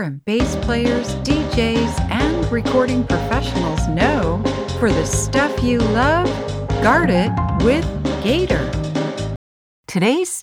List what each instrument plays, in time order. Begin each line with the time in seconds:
0.40 fingered electric bass D#2, reed electric piano G3 D#4 G4 D5, kick, snare, closed hi-hat
0.62 fingered electric bass D2, kick, closed hi-hat
0.85 reed electric piano D#4 G4 C5, snare, closed hi-hat
0.91 reed electric piano D5
1.07 fingered electric bass C2, closed hi-hat
1.29 fingered electric bass D2, reed electric piano D#4 G4 D5, kick, snare, closed hi-hat
1.52 fingered electric bass D#2, reed electric piano G5, kick, closed hi-hat
1.74 fingered electric bass D#2, reed electric piano A#5, snare, closed hi-hat
1.97 fingered electric bass F2, reed electric piano G5, kick, closed hi-hat
2.20 fingered electric bass A#1, reed electric piano A#2 G#4 A#4 D5, kick, snare, closed hi-hat
2.42 fingered electric bass G#1, kick, closed hi-hat
2.65 reed electric piano G#4 A#4 D5, snare, closed hi-hat
2.87 fingered electric bass G1, closed hi-hat
3.10 fingered electric bass G#1, reed electric piano G#4 A#4 F5, kick, snare, closed hi-hat
3.32 fingered electric bass A#1, kick, closed hi-hat
3.44 snare
3.55 reed electric piano A#5, snare, closed hi-hat
3.78 fingered electric bass A#1, reed electric piano F5, kick, closed hi-hat
4.00 fingered electric bass G#1, reed electric piano G#3 G4 G#4 A#4, kick, snare, closed hi-hat
4.06 reed electric piano C5
4.22 fingered electric bass G1, kick, closed hi-hat
4.44 reed electric piano G4 G#4 C5, snare, closed hi-hat
4.68 fingered electric bass F1, closed hi-hat
4.89 fingered electric bass G1, reed electric piano G4 G#4 C5, kick, snare, closed hi-hat
5.13 fingered electric bass G#1, kick, closed hi-hat
5.34 reed electric piano G4 G#4 C5, snare, closed hi-hat
5.58 fingered electric bass G#1, kick, closed hi-hat
5.69 fingered electric bass A#1
5.79 fingered electric bass A#1, reed electric piano A#2 G#4 A#4 D5, kick, snare, closed hi-hat
6.02 fingered electric bass G#1, kick, closed hi-hat
6.24 reed electric piano G#4 A#4 C5, snare, closed hi-hat
6.30 reed electric piano D5
6.48 fingered electric bass G1, closed hi-hat
6.69 fingered electric bass G#1, reed electric piano G#4 A#4 F5, kick, snare
6.82 snare
6.92 fingered electric bass A#1, reed electric piano F5
7.04 high tom
7.15 reed electric piano G5 G#5
7.26 mid tom
7.37 fingered electric bass A#1, reed electric piano F5 C6, floor tom
7.49 fingered electric bass C2, floor tom
7.60 fingered electric bass D#2, reed electric piano G3 D#4 G4 D5, kick, snare, closed hi-hat
7.82 kick, closed hi-hat
7.95 fingered electric bass D2
8.05 reed electric piano D#4 G4 C5, snare, closed hi-hat
8.11 reed electric piano D5
8.28 fingered electric bass C2, closed hi-hat
8.39 closed hi-hat
8.49 fingered electric bass A#1, reed electric piano D#4 G4 C5, kick, snare, closed hi-hat
8.56 reed electric piano D5
8.73 fingered electric bass D#3, kick, closed hi-hat
8.84 closed hi-hat
8.95 reed electric piano D#4 G4 D5, snare, closed hi-hat
9.17 fingered electric bass G#1, closed hi-hat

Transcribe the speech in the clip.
and bass players, DJs, and recording professionals know for the stuff you love, guard it with Gator. Today's